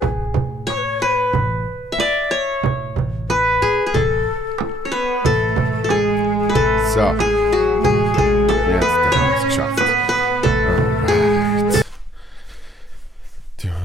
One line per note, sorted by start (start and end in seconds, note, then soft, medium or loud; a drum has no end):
0.00 0.33 A1 medium
0.00 0.63 G#4 medium
0.00 frame drum medium
0.00 darbuka dum medium
0.34 1.35 A2 medium
0.34 frame drum medium
0.34 darbuka dum medium
0.67 1.69 C#5 medium
0.67 0.79 C#5 medium
0.67 darbuka tek medium
0.67 frame drum medium
0.77 0.85 B4 medium
0.83 1.02 C#5 medium
1.00 1.33 B4 medium
1.00 2.11 B4 medium
1.00 darbuka ka soft
1.33 1.63 A1 medium
1.33 frame drum medium
1.33 darbuka dum medium
1.51 darbuka ka soft
1.92 2.84 E5 medium
1.98 2.24 D5 medium
1.98 2.37 D5 loud
1.98 darbuka tek medium
1.98 frame drum medium
2.24 2.32 D5 medium
2.30 2.64 C#5 medium
2.30 3.33 C#5 medium
2.30 darbuka ka soft
2.63 2.94 A2 medium
2.63 frame drum medium
2.63 darbuka dum medium
2.96 3.58 A1 medium
2.96 frame drum medium
2.96 darbuka dum medium
3.29 3.88 B4 medium
3.29 4.39 B4 medium
3.29 darbuka tek medium
3.29 frame drum medium
3.62 3.77 A2 medium
3.62 3.86 G#4 medium
3.86 4.00 G#4 medium
3.86 3.95 B4 medium
3.93 4.24 A1 medium
3.93 4.92 A4 medium
3.93 5.11 A4 medium
3.93 darbuka dum medium
3.93 frame drum medium
4.11 darbuka ka soft
4.26 darbuka ka soft
4.42 darbuka ka soft
4.58 darbuka tek medium
4.58 frame drum medium
4.75 darbuka ka soft
4.85 4.92 C#4 soft
4.85 5.88 C#5 medium
4.92 5.25 B3 medium
4.92 6.01 B4 medium
4.92 5.27 B4 medium
4.92 darbuka ka soft
5.24 5.55 A1 medium
5.24 5.90 A3 medium
5.24 5.72 A4 medium
5.24 5.84 A4 medium
5.24 darbuka dum medium
5.24 frame drum loud
5.56 6.52 A1 medium
5.56 frame drum medium
5.56 darbuka dum medium
5.72 5.92 A4 medium
5.84 6.54 G#3 medium
5.84 5.96 A4 medium
5.89 6.61 G#4 medium
5.89 6.37 G#4 medium
5.89 darbuka tek medium
5.89 frame drum medium
6.22 darbuka ka soft
6.38 6.55 G#4 medium
6.49 7.20 A3 medium
6.49 7.59 B4 medium
6.54 7.81 A1 loud
6.54 7.19 A4 medium
6.54 7.26 A4 loud
6.54 frame drum medium
6.54 darbuka dum medium
7.04 darbuka ka soft
7.18 7.53 G#3 medium
7.18 7.81 G#4 medium
7.18 7.84 G#4 medium
7.18 darbuka tek medium
7.18 frame drum medium
7.35 darbuka ka soft
7.52 7.79 F#3 medium
7.52 8.82 F#4 medium
7.78 7.86 A3 medium
7.78 7.92 G#4 medium
7.84 8.15 A1 loud
7.84 8.16 G#3 medium
7.84 8.18 G#4 medium
7.84 darbuka dum medium
7.84 frame drum medium
7.90 8.01 F#4 medium
7.99 8.52 G#4 medium
8.14 8.79 A1 loud
8.14 8.48 G#3 medium
8.14 8.24 A4 medium
8.14 darbuka dum medium
8.14 frame drum medium
8.18 8.55 G#4 medium
8.49 8.83 A3 medium
8.49 9.66 A4 medium
8.49 8.58 A4 medium
8.49 darbuka tek medium
8.49 frame drum medium
8.56 8.65 B4 medium
8.64 8.83 A4 medium
8.82 9.13 E2 medium
8.82 9.15 B3 medium
8.82 9.77 B4 medium
8.82 9.18 B4 medium
9.12 10.42 A2 medium
9.12 10.14 C#5 loud
9.12 darbuka dum medium
9.16 9.77 C#4 loud
9.16 9.54 C#5 medium
9.16 frame drum medium
9.64 darbuka ka soft
9.77 10.09 B4 loud
9.77 9.90 B4 medium
9.77 darbuka tek medium
9.77 frame drum medium
9.82 10.46 B3 medium
9.88 9.96 A4 medium
9.94 10.12 B4 medium
9.94 darbuka ka soft
10.09 11.18 B4 loud
10.09 10.46 B4 medium
10.43 10.76 A1 loud
10.43 11.11 A3 medium
10.43 11.14 A4 medium
10.43 11.11 A4 medium
10.43 frame drum medium
10.43 darbuka dum loud
10.77 11.72 A1 medium
10.77 darbuka dum loud
10.77 frame drum medium
11.08 11.23 A3 medium
11.08 11.80 G#4 medium
11.08 11.71 G#4 medium
11.08 darbuka tek medium
11.08 frame drum medium
11.23 11.76 G#3 medium
11.43 darbuka ka soft
11.69 11.78 B4 medium
11.74 11.82 A1 loud
11.74 11.82 G#3 medium
11.74 11.82 A4 medium
11.74 darbuka dum medium
11.74 frame drum medium